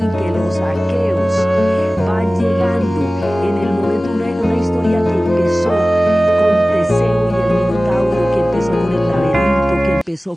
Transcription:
Already playing: steel-string acoustic guitar F#2 D#3 A3 D#4, fingered electric bass F#2, flugelhorn A4
0.13 steel-string acoustic guitar F#3 D#4
0.34 steel-string acoustic guitar A3, flugelhorn C#5
0.55 steel-string acoustic guitar D#4
0.75 steel-string acoustic guitar F#2 A4, flugelhorn C#5
1.17 steel-string acoustic guitar A3
1.37 steel-string acoustic guitar F#3 A4
1.57 steel-string acoustic guitar A3
1.78 steel-string acoustic guitar D#4
1.97 fingered electric bass F#2, steel-string acoustic guitar F#2 F4, flugelhorn A#4
2.39 steel-string acoustic guitar A#3, flugelhorn C#5
2.59 steel-string acoustic guitar F#3 F4
2.81 steel-string acoustic guitar A#3, flugelhorn A#4
3.01 steel-string acoustic guitar C#4
3.21 steel-string acoustic guitar F#2 F4, flugelhorn G#4
3.62 steel-string acoustic guitar A#3, flugelhorn G#4
3.83 steel-string acoustic guitar F#3 F4
4.04 steel-string acoustic guitar A#3
4.24 steel-string acoustic guitar C#4
4.38 flugelhorn A#4
4.43 steel-string acoustic guitar F2 D#4, fingered electric bass F2, flugelhorn A4
4.84 steel-string acoustic guitar A3, flugelhorn A4
5.05 steel-string acoustic guitar F3 D#4
5.25 steel-string acoustic guitar A3, flugelhorn C5
5.45 steel-string acoustic guitar D#4
5.65 steel-string acoustic guitar F2 A4
5.70 flugelhorn D#5
6.06 steel-string acoustic guitar A3
6.27 steel-string acoustic guitar F3 A4
6.48 steel-string acoustic guitar A3
6.69 steel-string acoustic guitar D#4
6.89 fingered electric bass A#1, steel-string acoustic guitar A#2 G#4, flugelhorn C#5
7.30 steel-string acoustic guitar G#3, flugelhorn C#5
7.50 steel-string acoustic guitar F3 G#4
7.71 steel-string acoustic guitar G#3, flugelhorn C5
7.91 steel-string acoustic guitar C#4
8.12 steel-string acoustic guitar A#2 G#4, flugelhorn C5
8.53 steel-string acoustic guitar G#3, flugelhorn A#4
8.72 steel-string acoustic guitar F3 G#4
8.86 flugelhorn C5
8.93 steel-string acoustic guitar A#2, flugelhorn C#5
9.13 steel-string acoustic guitar C3
9.34 fingered electric bass C#2, steel-string acoustic guitar C#3, pedal steel guitar F4
9.76 flugelhorn C#5

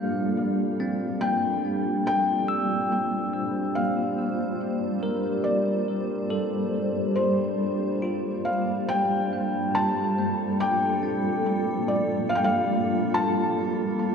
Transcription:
Already playing: ambient pad G3 A#3 F4 A4, synth drone G3 D4, tine electric piano A#3, felt piano F5
0.80 tine electric piano C4
1.21 tine electric piano A#3, felt piano G5
2.06 ambient pad G3, felt piano G5
2.38 ambient pad C5
2.48 tine electric piano E6
3.75 felt piano F5
5.03 tine electric piano A#4
5.44 felt piano D5
6.30 tine electric piano A4
7.16 felt piano C5
8.02 tine electric piano F4
8.45 felt piano F5
8.89 felt piano G5
9.02 ambient pad F4
9.13 ambient pad A4
9.33 tine electric piano A#3
9.75 felt piano A5
10.19 tine electric piano A#3
10.28 ambient pad A#3
10.60 felt piano G5, tine electric piano D6
11.03 tine electric piano C4
11.88 felt piano D5
12.29 felt piano F5
12.35 felt piano G5
12.44 felt piano F5
13.14 felt piano A5

